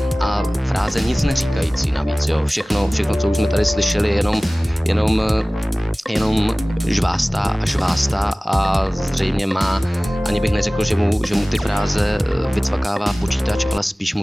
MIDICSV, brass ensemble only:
0, 0, Header, 1, 2, 480
1, 0, Start_track
1, 0, Key_signature, -1, "minor"
1, 0, Tempo, 431655
1, 125, Time_signature, 4, 2, 24, 8
1, 15322, End_track
2, 0, Start_track
2, 0, Title_t, "Brass ensemble"
2, 0, Program_c, 0, 61
2, 0, Note_on_c, 0, 64, 84
2, 0, Note_on_c, 0, 67, 80
2, 0, Note_on_c, 0, 72, 96
2, 339, Note_off_c, 0, 64, 0
2, 339, Note_off_c, 0, 67, 0
2, 339, Note_off_c, 0, 72, 0
2, 365, Note_on_c, 0, 64, 100
2, 365, Note_on_c, 0, 67, 92
2, 365, Note_on_c, 0, 72, 112
2, 509, Note_off_c, 0, 64, 0
2, 509, Note_off_c, 0, 67, 0
2, 509, Note_off_c, 0, 72, 0
2, 2284, Note_on_c, 0, 65, 81
2, 2284, Note_on_c, 0, 69, 76
2, 2284, Note_on_c, 0, 74, 90
2, 2376, Note_off_c, 0, 65, 0
2, 2376, Note_off_c, 0, 69, 0
2, 2376, Note_off_c, 0, 74, 0
2, 3375, Note_on_c, 0, 65, 86
2, 3375, Note_on_c, 0, 69, 79
2, 3376, Note_on_c, 0, 74, 95
2, 4178, Note_off_c, 0, 65, 0
2, 4178, Note_off_c, 0, 69, 0
2, 4178, Note_off_c, 0, 74, 0
2, 4204, Note_on_c, 0, 65, 99
2, 4204, Note_on_c, 0, 69, 94
2, 4204, Note_on_c, 0, 74, 111
2, 4349, Note_off_c, 0, 65, 0
2, 4349, Note_off_c, 0, 69, 0
2, 4349, Note_off_c, 0, 74, 0
2, 6124, Note_on_c, 0, 64, 81
2, 6124, Note_on_c, 0, 69, 75
2, 6124, Note_on_c, 0, 73, 92
2, 6216, Note_off_c, 0, 64, 0
2, 6216, Note_off_c, 0, 69, 0
2, 6216, Note_off_c, 0, 73, 0
2, 9964, Note_on_c, 0, 69, 74
2, 9965, Note_on_c, 0, 65, 79
2, 9965, Note_on_c, 0, 72, 90
2, 10056, Note_off_c, 0, 69, 0
2, 10056, Note_off_c, 0, 72, 0
2, 10057, Note_off_c, 0, 65, 0
2, 11056, Note_on_c, 0, 65, 88
2, 11056, Note_on_c, 0, 69, 79
2, 11056, Note_on_c, 0, 72, 95
2, 11859, Note_off_c, 0, 65, 0
2, 11859, Note_off_c, 0, 69, 0
2, 11859, Note_off_c, 0, 72, 0
2, 11884, Note_on_c, 0, 69, 92
2, 11884, Note_on_c, 0, 72, 111
2, 11885, Note_on_c, 0, 65, 100
2, 12029, Note_off_c, 0, 65, 0
2, 12029, Note_off_c, 0, 69, 0
2, 12029, Note_off_c, 0, 72, 0
2, 13804, Note_on_c, 0, 67, 76
2, 13804, Note_on_c, 0, 72, 93
2, 13805, Note_on_c, 0, 64, 83
2, 13896, Note_off_c, 0, 67, 0
2, 13896, Note_off_c, 0, 72, 0
2, 13897, Note_off_c, 0, 64, 0
2, 14896, Note_on_c, 0, 64, 88
2, 14896, Note_on_c, 0, 67, 81
2, 14896, Note_on_c, 0, 72, 97
2, 15322, Note_off_c, 0, 64, 0
2, 15322, Note_off_c, 0, 67, 0
2, 15322, Note_off_c, 0, 72, 0
2, 15322, End_track
0, 0, End_of_file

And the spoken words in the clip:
A fráze nic neříkající navíc. Jo. Všechno, všechno, co už jsme tady slyšeli, jenom, jenom jenom žvástá a žvástá a zřejmě má ani bych neřekl, že mu, že mu ty fráze eh, vycvakává počítač, ale spíš mu